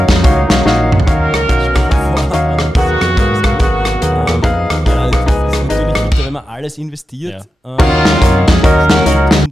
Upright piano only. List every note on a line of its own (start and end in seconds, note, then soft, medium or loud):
0.00 0.13 D#4 medium
0.00 0.13 F#4 medium
0.00 0.13 C#5 medium
0.00 0.13 F5 medium
0.23 0.40 D#4 medium
0.23 0.41 F#4 medium
0.23 0.41 C#5 medium
0.23 0.41 F5 medium
0.48 0.59 D#4 medium
0.48 0.60 F#4 medium
0.48 0.60 C#5 medium
0.48 0.60 F5 medium
0.65 0.96 D#4 medium
0.65 0.96 F#4 medium
0.65 0.97 C#5 medium
0.65 0.97 F5 loud
1.06 1.71 D#3 medium
1.06 1.38 D#4 medium
1.06 1.38 F#4 medium
1.06 1.38 C#5 medium
1.06 1.38 F5 medium
1.48 1.66 D#4 medium
1.48 1.66 F#4 medium
1.48 1.66 C#5 medium
1.48 1.67 F5 medium
1.75 1.86 D#4 medium
1.75 1.86 F#4 medium
1.75 1.86 C#5 medium
1.75 1.86 F#5 medium
1.89 2.21 D#4 medium
1.89 2.21 F#4 medium
1.89 2.22 C#5 medium
1.89 2.22 G#5 medium
2.33 2.64 D#4 medium
2.33 2.64 F#4 medium
2.33 2.64 C#5 medium
2.33 2.64 F5 medium
2.75 3.40 D#3 medium
2.75 3.06 B3 medium
2.75 3.06 G#4 medium
2.75 3.06 A#4 medium
2.75 3.07 F#5 medium
3.17 3.34 B3 medium
3.17 3.35 G#4 medium
3.17 3.35 A#4 medium
3.17 3.35 F5 medium
3.43 3.53 B3 medium
3.43 3.54 G#4 medium
3.43 3.54 A#4 medium
3.43 3.54 F5 medium
3.59 3.90 B3 medium
3.59 3.90 G#4 medium
3.59 3.90 A#4 medium
3.59 3.90 F#5 medium
4.01 4.32 B3 medium
4.01 4.32 G#4 medium
4.01 4.33 A#4 medium
4.01 4.33 F#5 medium
4.42 4.74 D#4 loud
4.42 4.74 G#4 loud
4.42 4.74 B4 medium
4.42 4.75 F5 loud
4.86 5.03 D#4 medium
4.86 5.03 G#4 medium
4.86 5.03 B4 medium
4.86 5.03 F5 medium
5.11 5.22 D#4 medium
5.11 5.22 G#4 medium
5.11 5.22 B4 medium
5.11 5.23 F5 medium
5.26 5.58 D#4 medium
5.26 5.58 G#4 medium
5.26 5.58 B4 medium
5.26 5.59 G#5 medium
5.69 6.00 D#4 medium
5.69 6.01 G#4 medium
5.69 6.01 B4 medium
5.69 6.01 D#5 medium
7.78 8.43 D#3 medium
7.78 8.10 D#4 medium
7.78 8.10 F#4 loud
7.78 8.10 A#4 medium
7.78 8.10 C#5 medium
7.78 8.10 F5 loud
8.20 8.52 D#4 medium
8.20 8.52 F#4 medium
8.20 8.52 A#4 medium
8.20 8.52 C#5 medium
8.20 8.52 F5 medium
8.63 8.80 D#4 medium
8.63 8.80 F#4 medium
8.63 8.80 A#4 medium
8.63 8.80 C#5 medium
8.63 8.81 D#5 medium
8.89 8.99 D#4 medium
8.89 9.00 F#4 medium
8.89 9.00 A#4 medium
8.89 9.00 C#5 medium
8.89 9.00 F#5 medium
9.06 9.36 D#4 medium
9.06 9.36 F#4 medium
9.06 9.36 A#4 medium
9.06 9.36 C#5 medium
9.06 9.37 F#5 medium